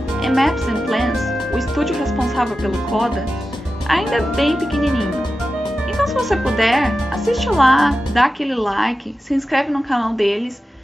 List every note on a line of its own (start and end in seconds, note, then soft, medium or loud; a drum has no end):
0.00 0.43 F3 medium
0.00 0.43 C4 medium
0.00 0.43 D#4 medium
0.07 0.59 G#2 medium
0.07 0.20 D#4 medium
0.07 0.20 G#4 medium
0.07 0.84 A#4 loud
0.07 0.21 C5 medium
0.07 0.20 F5 medium
0.07 kick medium
0.07 closed hi-hat medium
0.21 0.33 G#4 soft
0.21 0.33 C5 medium
0.21 0.33 F5 soft
0.21 cross-stick medium
0.21 closed hi-hat soft
0.34 muted cavaquinho stroke soft
0.34 closed hi-hat soft
0.46 0.69 F3 medium
0.46 0.69 C4 medium
0.46 0.70 D#4 medium
0.46 kick medium
0.46 cross-stick medium
0.46 closed hi-hat soft
0.60 1.11 D#3 medium
0.60 0.73 D#4 medium
0.60 0.74 G#4 medium
0.60 0.74 C5 medium
0.60 0.73 F5 medium
0.60 kick medium
0.60 closed hi-hat medium
0.74 0.97 F3 medium
0.74 0.97 C4 medium
0.74 0.97 D#4 medium
0.74 0.87 G#4 soft
0.74 0.87 F5 soft
0.74 cross-stick medium
0.74 closed hi-hat soft
0.87 1.00 D#4 soft
0.87 1.00 G#4 soft
0.87 0.99 C5 soft
0.87 1.12 D5 loud
0.87 0.98 F5 medium
0.87 closed hi-hat medium
0.99 1.09 F3 medium
0.99 1.09 C4 medium
0.99 1.10 D#4 medium
0.99 1.13 G#4 medium
0.99 1.13 C5 medium
0.99 1.12 F5 medium
0.99 kick medium
0.99 cross-stick medium
0.99 closed hi-hat soft
1.13 1.65 G#2 medium
1.13 1.36 F3 medium
1.13 1.37 C4 medium
1.13 1.26 D#4 medium
1.13 1.37 D#4 medium
1.13 1.27 G#4 medium
1.13 1.64 C5 loud
1.13 1.27 C5 medium
1.13 1.26 F5 medium
1.13 kick medium
1.13 closed hi-hat medium
1.27 1.39 G#4 soft
1.27 1.39 C5 soft
1.27 1.40 F5 medium
1.40 1.76 F3 medium
1.40 1.76 C4 medium
1.40 1.76 D#4 medium
1.40 muted cavaquinho stroke soft
1.40 cross-stick medium
1.40 closed hi-hat soft
1.52 1.80 G#4 medium
1.52 1.79 C5 medium
1.52 1.79 F5 medium
1.52 kick medium
1.52 closed hi-hat soft
1.67 2.18 D#3 medium
1.67 1.93 A#4 medium
1.67 kick medium
1.67 cross-stick medium
1.67 closed hi-hat medium
1.81 2.03 F3 medium
1.81 2.04 C4 medium
1.81 2.04 D#4 medium
1.81 1.92 G#4 soft
1.81 1.92 C5 soft
1.81 1.93 F5 medium
1.92 2.05 D#4 medium
1.92 3.26 G#4 medium
1.92 2.05 G#4 medium
1.92 2.04 C5 medium
1.92 2.03 F5 medium
1.92 cross-stick medium
1.92 closed hi-hat medium
2.05 2.55 G#3 medium
2.05 2.55 C4 medium
2.05 2.55 F4 medium
2.05 2.19 G#4 soft
2.05 2.19 C5 medium
2.05 2.18 F5 medium
2.05 kick medium
2.19 2.71 D3 medium
2.19 2.32 D4 medium
2.19 2.33 G#4 medium
2.19 2.33 C5 medium
2.19 2.33 F5 medium
2.19 kick medium
2.19 closed hi-hat medium
2.34 2.45 G#4 soft
2.34 2.45 C5 soft
2.34 2.45 F5 medium
2.34 cross-stick medium
2.45 muted cavaquinho stroke soft
2.45 closed hi-hat soft
2.58 2.82 G#3 medium
2.58 2.82 C4 medium
2.58 2.82 F4 medium
2.58 kick medium
2.58 cross-stick medium
2.58 closed hi-hat soft
2.73 3.24 D3 medium
2.73 2.86 D4 medium
2.73 2.86 G#4 medium
2.73 2.86 C5 medium
2.73 2.85 F5 medium
2.73 kick medium
2.73 closed hi-hat medium
2.87 3.09 G#3 medium
2.87 3.10 C4 medium
2.87 3.10 F4 medium
2.87 2.98 G#4 soft
2.87 2.99 C5 medium
2.87 2.99 F5 soft
2.87 cross-stick medium
2.87 closed hi-hat soft
2.98 3.12 D4 soft
2.98 3.12 G#4 soft
2.98 3.11 C5 soft
2.98 3.10 F5 medium
2.98 closed hi-hat soft
3.11 3.48 F3 medium
3.11 3.48 B3 medium
3.11 3.49 D4 medium
3.11 3.26 G#4 soft
3.11 3.25 C5 medium
3.11 3.25 F5 medium
3.11 kick medium
3.11 cross-stick medium
3.26 3.77 G2 medium
3.26 3.39 F4 medium
3.26 3.40 G4 medium
3.26 3.40 B4 medium
3.26 3.40 D5 medium
3.26 kick medium
3.26 closed hi-hat medium
3.40 3.53 D5 medium
3.40 closed hi-hat soft
3.53 3.78 F3 medium
3.53 3.78 B3 medium
3.53 3.79 D4 medium
3.53 muted cavaquinho stroke soft
3.53 cross-stick medium
3.53 closed hi-hat medium
3.65 3.93 G4 medium
3.65 3.92 B4 medium
3.65 3.92 D5 medium
3.65 kick medium
3.65 closed hi-hat soft
3.80 4.31 D3 medium
3.80 kick medium
3.80 cross-stick medium
3.80 closed hi-hat medium
3.93 4.17 F3 medium
3.93 4.17 B3 medium
3.93 4.17 D4 medium
3.93 4.05 G4 soft
3.93 4.05 B4 soft
3.93 4.06 D5 medium
4.05 4.18 F4 medium
4.05 4.18 G4 medium
4.05 4.17 B4 medium
4.05 4.16 D5 medium
4.05 4.17 G#5 loud
4.05 cross-stick medium
4.05 closed hi-hat medium
4.17 4.69 G3 medium
4.17 4.69 A#3 medium
4.17 4.69 D#4 medium
4.17 4.32 G4 soft
4.17 4.32 B4 medium
4.17 4.31 D5 medium
4.17 4.68 F5 loud
4.17 kick medium
4.17 closed hi-hat soft
4.33 4.84 C3 medium
4.33 4.45 D#4 medium
4.33 4.46 A#4 medium
4.33 4.46 C5 medium
4.33 4.46 D#5 medium
4.33 kick medium
4.33 closed hi-hat medium
4.47 4.59 A#4 soft
4.47 4.59 C5 soft
4.47 4.59 D#5 soft
4.47 cross-stick medium
4.47 closed hi-hat soft
4.59 muted cavaquinho stroke soft
4.59 closed hi-hat soft
4.72 4.95 G3 medium
4.72 4.95 A#3 medium
4.72 4.95 D#4 medium
4.72 5.10 D5 medium
4.72 kick medium
4.72 cross-stick medium
4.72 closed hi-hat soft
4.86 5.37 G2 medium
4.86 4.99 D#4 medium
4.86 4.99 A#4 medium
4.86 4.99 C5 medium
4.86 4.98 D#5 medium
4.86 kick medium
4.86 closed hi-hat medium
5.00 5.22 G3 medium
5.00 5.22 A#3 medium
5.00 5.23 D#4 medium
5.00 5.11 A#4 soft
5.00 5.12 C5 soft
5.00 5.12 D#5 medium
5.00 cross-stick medium
5.00 closed hi-hat soft
5.11 5.25 D#4 medium
5.11 5.25 A#4 medium
5.11 5.25 C5 medium
5.11 5.24 D#5 loud
5.11 5.23 D#5 medium
5.11 closed hi-hat soft
5.24 5.35 G3 medium
5.24 5.35 A#3 medium
5.24 5.35 D#4 medium
5.24 5.39 A#4 medium
5.24 5.39 C5 medium
5.24 5.38 D#5 medium
5.24 kick medium
5.24 cross-stick medium
5.24 closed hi-hat soft
5.39 5.90 C3 medium
5.39 5.62 G3 medium
5.39 5.62 A#3 medium
5.39 5.52 D#4 medium
5.39 5.63 D#4 medium
5.39 5.52 A#4 medium
5.39 5.53 C5 medium
5.39 5.52 D#5 medium
5.39 5.46 F5 loud
5.39 kick medium
5.39 closed hi-hat medium
5.53 5.65 A#4 soft
5.53 5.65 C5 soft
5.53 5.65 D#5 medium
5.53 5.80 D#5 loud
5.65 5.91 G3 medium
5.65 5.91 A#3 medium
5.65 5.91 D#4 medium
5.65 muted cavaquinho stroke soft
5.65 cross-stick medium
5.65 closed hi-hat medium
5.78 6.05 A#4 medium
5.78 6.05 C5 medium
5.78 6.06 D5 medium
5.78 6.04 D#5 medium
5.78 kick medium
5.78 closed hi-hat soft
5.93 6.43 G2 medium
5.93 kick medium
5.93 cross-stick medium
5.93 closed hi-hat medium
6.06 6.29 G3 medium
6.06 6.29 A#3 medium
6.06 6.29 D#4 medium
6.06 6.18 A#4 medium
6.06 6.18 C5 soft
6.06 6.18 D#5 medium
6.06 6.19 D#5 medium
6.18 6.31 D#4 medium
6.18 6.31 A#4 medium
6.18 6.30 C5 medium
6.18 6.29 D#5 medium
6.18 cross-stick medium
6.18 closed hi-hat medium
6.30 6.80 G#3 medium
6.30 6.81 D4 medium
6.30 6.81 F4 medium
6.30 6.45 A#4 soft
6.30 6.44 C5 soft
6.30 6.45 C5 medium
6.30 6.44 D#5 medium
6.30 kick medium
6.45 6.96 A#2 medium
6.45 6.58 D4 medium
6.45 6.58 A#4 medium
6.45 6.59 D5 medium
6.45 6.59 F5 medium
6.45 6.58 G#5 medium
6.45 kick medium
6.45 closed hi-hat medium
6.59 6.66 A#4 medium
6.59 6.71 A#4 soft
6.59 6.71 F5 medium
6.59 6.71 G#5 medium
6.59 cross-stick medium
6.71 7.22 D5 loud
6.71 muted cavaquinho stroke soft
6.71 closed hi-hat soft
6.84 7.08 G#3 medium
6.84 7.08 D4 medium
6.84 7.08 F4 medium
6.84 kick medium
6.84 cross-stick medium
6.84 closed hi-hat soft
6.99 7.50 F3 medium
6.99 7.11 D4 medium
6.99 7.12 A#4 medium
6.99 7.12 F5 medium
6.99 7.12 G#5 medium
6.99 kick medium
6.99 closed hi-hat medium
7.13 7.36 G#3 medium
7.13 7.36 D4 medium
7.13 7.36 F4 medium
7.13 7.24 A#4 soft
7.13 7.25 F5 soft
7.13 7.25 G#5 medium
7.13 cross-stick medium
7.13 closed hi-hat soft
7.25 7.38 D4 medium
7.25 7.37 A#4 medium
7.25 7.37 F5 medium
7.25 7.35 G#5 medium
7.25 closed hi-hat medium
7.37 7.48 G#3 medium
7.37 7.48 D4 medium
7.37 7.48 F4 medium
7.37 7.50 A#4 medium
7.37 7.51 F5 medium
7.37 7.50 G#5 medium
7.37 kick medium
7.37 cross-stick medium
7.51 8.03 A#2 medium
7.51 7.75 G#3 medium
7.51 7.64 D4 medium
7.51 7.76 D4 medium
7.51 7.76 F4 medium
7.51 7.64 A#4 medium
7.51 7.65 F5 medium
7.51 7.64 G#5 medium
7.51 kick medium
7.51 closed hi-hat medium
7.65 7.77 A#4 soft
7.65 7.77 F5 medium
7.65 7.78 G#5 soft
7.65 closed hi-hat soft
7.78 8.15 G#3 medium
7.78 8.15 D4 medium
7.78 8.15 F4 medium
7.78 muted cavaquinho stroke soft
7.78 cross-stick medium
7.78 closed hi-hat medium
7.91 8.18 A#4 medium
7.91 8.18 F5 medium
7.91 8.17 G#5 medium
7.91 kick medium
7.91 closed hi-hat soft
8.06 8.21 F3 medium
8.06 kick medium
8.06 cross-stick medium
8.06 closed hi-hat medium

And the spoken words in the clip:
em Maps and Plans, o estúdio responsável pelo Coda, ainda é bem pequenininho. Então, se você puder, assiste lá, dá aquele like, se inscreve no canal deles